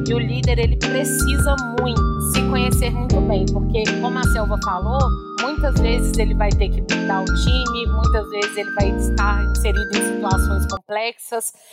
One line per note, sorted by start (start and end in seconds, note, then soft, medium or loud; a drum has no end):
0.00 0.59 D#3 medium
0.00 0.59 A#3 medium
0.00 0.60 C4 medium
0.00 0.60 D4 medium
0.00 0.61 G4 medium
0.06 0.72 C2 loud
0.06 closed hi-hat medium
0.43 kick medium
0.43 closed hi-hat medium
0.63 kick loud
0.81 1.76 D#3 medium
0.81 1.77 A#3 medium
0.81 1.77 C4 medium
0.81 1.78 D4 medium
0.81 1.18 G6 loud
0.81 clap loud
0.81 closed hi-hat medium
0.86 1.79 G4 medium
1.19 1.53 C2 loud
1.19 1.99 F6 loud
1.19 closed hi-hat medium
1.39 kick loud
1.58 closed hi-hat medium
1.78 1.94 D2 medium
1.78 cross-stick loud
1.96 2.13 D#2 loud
1.96 2.32 D6 medium
1.96 kick loud
1.96 closed hi-hat medium
2.16 2.32 D2 medium
2.33 2.51 C2 loud
2.33 2.94 E3 medium
2.33 2.95 G3 medium
2.33 2.95 A#3 medium
2.33 2.96 C4 medium
2.33 2.87 E6 medium
2.33 clap loud
2.33 closed hi-hat medium
2.37 2.97 G4 medium
2.53 2.70 C2 medium
2.72 3.05 F#1 medium
2.72 kick loud
2.72 closed hi-hat medium
3.09 3.76 F1 loud
3.09 3.57 F3 medium
3.09 3.57 G#3 medium
3.09 3.58 A#3 medium
3.09 3.58 D#4 medium
3.09 kick loud
3.09 closed hi-hat medium
3.13 3.59 G4 medium
3.48 closed hi-hat medium
3.85 4.80 F3 medium
3.85 4.81 G#3 medium
3.85 4.81 A#3 medium
3.85 4.82 D#4 medium
3.85 4.01 G6 loud
3.85 clap loud
3.85 closed hi-hat medium
3.89 4.82 G4 medium
4.23 4.57 G1 medium
4.23 4.64 F6 medium
4.23 kick medium
4.23 closed hi-hat medium
4.62 4.70 C2 soft
4.62 4.93 D6 medium
4.62 closed hi-hat medium
4.81 5.14 C2 medium
4.94 5.00 D6 medium
5.00 5.40 D#6 medium
5.00 kick loud
5.00 closed hi-hat medium
5.38 5.91 F6 medium
5.38 clap loud
5.38 closed hi-hat medium
5.57 5.74 G#1 medium
5.75 6.09 F1 loud
5.75 6.66 F3 medium
5.75 6.67 A3 medium
5.75 6.68 C4 medium
5.75 6.68 D#4 medium
5.75 kick loud
5.75 closed hi-hat medium
5.79 6.69 A4 medium
6.14 6.80 F1 loud
6.14 closed hi-hat medium
6.51 kick loud
6.51 closed hi-hat medium
6.89 7.84 F3 medium
6.89 7.85 A3 medium
6.89 7.85 C4 medium
6.89 7.86 D#4 medium
6.89 7.26 G6 loud
6.89 clap loud
6.89 closed hi-hat medium
6.93 7.86 A4 medium
7.27 7.61 A1 loud
7.27 7.67 F6 loud
7.27 closed hi-hat medium
7.47 kick loud
7.66 7.74 C2 soft
7.66 8.05 D6 medium
7.66 closed hi-hat medium
7.85 8.18 C2 medium
8.04 8.40 D#6 medium
8.04 kick medium
8.04 closed hi-hat medium
8.42 9.21 G6 loud
8.42 clap loud
8.42 closed hi-hat medium
8.79 9.79 A#1 loud
8.79 9.70 G#3 medium
8.79 9.71 A#3 medium
8.79 9.71 D4 medium
8.79 9.72 F4 medium
8.79 kick loud
8.79 closed hi-hat medium
8.83 9.72 A#4 medium
9.18 9.77 F6 loud
9.18 closed hi-hat medium
9.55 closed hi-hat medium
9.76 10.27 G6 loud
9.92 10.77 G#3 medium
9.92 10.77 A#3 medium
9.92 10.77 D4 medium
9.92 10.77 F4 medium
9.92 clap loud
9.92 closed hi-hat medium
9.97 10.77 A#4 medium
10.26 10.32 E6 medium
10.31 10.65 D2 loud
10.31 10.71 F6 medium
10.31 kick medium
10.31 closed hi-hat medium
10.70 10.77 F2 soft
10.70 10.77 D6 medium
10.70 closed hi-hat medium